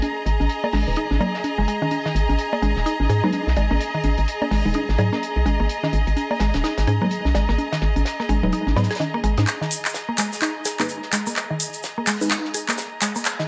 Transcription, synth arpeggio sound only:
0.64 0.66 A#3 medium
0.73 0.79 G#3 medium
0.97 1.02 D#4 medium
1.21 1.26 A#3 medium
1.58 1.61 G#3 medium
1.68 1.73 G#3 medium
1.82 1.86 D#3 loud
2.06 2.09 D#3 medium
2.53 2.55 A#3 medium
2.62 2.68 G#3 medium
2.86 2.91 D#4 medium
3.09 3.15 G#4 medium
3.24 3.29 A#3 medium
3.57 3.62 G#3 medium
3.71 3.73 A#3 medium
3.94 3.98 D#3 medium
4.42 4.44 A#3 medium
4.51 4.57 G#3 medium
4.75 4.80 D#4 medium
4.99 5.04 G#4 medium
5.13 5.18 A#3 medium
5.46 5.51 G#3 medium
5.60 5.62 A#3 medium
5.84 5.87 D#3 medium
6.31 6.33 A#3 medium
6.40 6.46 G#3 medium
6.64 6.69 D#4 medium
6.88 6.93 G#4 medium
7.02 7.07 A#3 medium
7.35 7.40 G#3 medium
7.49 7.51 A#3 medium
7.73 7.76 D#3 medium
8.20 8.22 A#3 medium
8.29 8.35 G#3 medium
8.53 8.58 D#4 medium
8.76 8.82 B3 medium
8.91 8.96 G#4 medium
9.00 9.03 D#3 loud
9.14 9.16 A#3 loud
9.24 9.29 G#3 medium
9.38 9.41 D#4 medium
9.61 9.65 D#3 medium
10.09 10.11 A#3 medium
10.18 10.24 G#3 medium
10.42 10.47 D#4 medium
10.65 10.71 G#4 medium
10.80 10.85 A#3 medium
11.13 11.18 G#3 medium
11.27 11.29 A#3 medium
11.50 11.54 D#3 medium
11.98 12.00 A#3 medium
12.07 12.13 G#3 medium
12.31 12.36 D#4 medium
12.54 12.60 G#4 medium
12.69 12.74 A#3 medium
13.02 13.07 G#3 medium
13.16 13.18 A#3 medium
13.39 13.43 D#3 medium

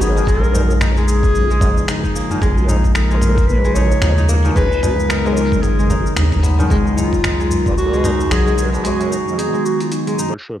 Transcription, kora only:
0.00 0.15 D#3 medium
0.00 0.19 G#3 medium
0.00 1.87 B3 medium
0.00 0.54 D#4 medium
0.16 0.33 D#3 medium
0.27 0.96 G#3 loud
0.55 0.81 D#4 medium
0.82 1.61 D#4 medium
0.98 1.49 G#3 medium
1.51 2.33 G#3 medium
1.61 1.88 D#4 medium
1.88 2.03 D#4 medium
2.04 2.68 D#4 medium
2.16 4.09 A#3 medium
2.30 4.43 D#3 medium
2.42 3.10 G#3 loud
2.69 2.94 D#4 medium
2.95 3.75 D#4 medium
3.11 3.63 G#3 medium
3.65 4.48 G#3 medium
3.76 4.02 D#4 medium
4.02 4.17 D#4 medium
4.18 4.82 D#4 medium
4.29 6.22 A#3 medium
4.44 4.61 D#3 medium
4.56 5.25 G#3 loud
4.83 5.09 D#4 medium
5.10 5.89 D#4 medium
5.26 5.78 G#3 medium
5.79 6.62 G#3 medium
5.90 6.16 D#4 medium
6.17 6.32 D#4 medium
6.33 6.97 D#4 medium
6.43 8.30 B3 medium
6.59 8.90 D#3 medium
6.70 7.39 G#3 loud
6.97 7.23 D#4 medium
7.24 8.04 D#4 medium
7.40 7.92 G#3 medium
7.93 8.45 G#3 medium
8.05 9.11 D#4 loud
8.31 8.56 F#3 loud
8.46 8.83 G#3 medium
8.58 8.90 F#3 medium
8.73 10.34 B3 medium
8.84 9.52 G#3 medium
9.11 9.38 D#4 medium
9.38 10.18 D#4 medium
9.53 10.06 G#3 medium
10.07 10.34 G#3 medium
10.19 10.34 D#4 medium

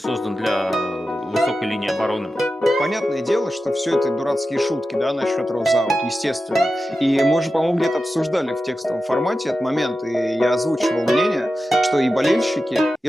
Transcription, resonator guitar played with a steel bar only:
0.46 0.72 C#5 medium
0.73 1.32 D#5 medium
1.36 1.88 F#5 medium
1.88 2.40 C#5 medium
2.39 2.46 B4 medium
2.66 4.54 C#5 medium
5.66 5.90 E5 medium
5.90 6.55 G#5 medium
6.55 7.00 F#5 medium
7.00 7.14 E5 medium
7.19 7.83 E5 medium
7.84 9.08 D#5 medium
10.83 11.06 E4 medium
10.83 11.07 C#5 medium
11.08 11.68 F#4 medium
11.08 11.74 D#5 medium
11.71 12.20 A#4 medium
11.71 12.25 F#5 loud
12.24 12.73 E4 medium
12.24 12.77 C#5 medium
12.76 12.96 D#4 medium
12.76 12.96 B4 medium

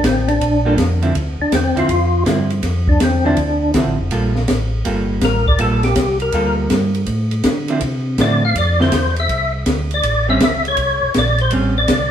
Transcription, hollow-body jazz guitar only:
0.65 0.77 G3 medium
0.65 0.77 A#3 medium
0.65 0.77 F4 medium
0.65 0.77 A4 medium
1.02 1.13 D3 medium
1.02 1.14 F3 medium
1.02 1.14 C4 medium
1.02 1.14 E4 medium
1.76 1.87 D3 medium
1.76 1.88 F3 medium
1.76 1.88 C4 medium
1.76 1.88 E4 medium
2.25 2.47 D3 medium
2.25 2.48 F3 medium
2.25 2.48 C4 medium
2.25 2.48 E4 medium
3.25 3.36 D3 medium
3.25 3.36 F3 medium
3.25 3.36 C4 medium
3.25 3.36 E4 medium
3.74 3.96 D3 medium
3.74 3.96 F3 medium
3.74 3.96 C4 medium
3.74 3.97 E4 medium
4.11 4.33 G3 medium
4.11 4.33 A#3 medium
4.11 4.33 F4 medium
4.11 4.34 A4 medium
4.85 5.41 G3 medium
4.85 5.42 A#3 medium
4.85 5.42 F4 medium
4.85 5.42 A4 medium
5.59 5.81 G3 medium
5.59 5.81 A#3 medium
5.59 5.81 F4 medium
5.59 5.82 A4 medium
6.34 6.90 G3 medium
6.34 6.90 A#3 medium
6.34 6.90 F4 medium
6.34 6.90 A4 medium
7.69 7.80 D3 medium
7.69 7.80 F3 medium
7.69 7.81 C4 medium
7.69 7.81 E4 medium
8.20 8.41 D3 medium
8.20 8.41 F3 medium
8.20 8.41 C4 medium
8.20 8.41 E4 medium
8.80 8.91 D3 medium
8.80 8.91 F3 medium
8.80 8.92 C4 medium
8.80 8.92 E4 medium
10.29 10.40 G3 medium
10.29 10.40 C4 medium
10.29 10.40 C#4 medium
11.52 11.74 G3 medium
11.52 11.74 C4 medium
11.52 11.74 C#4 medium

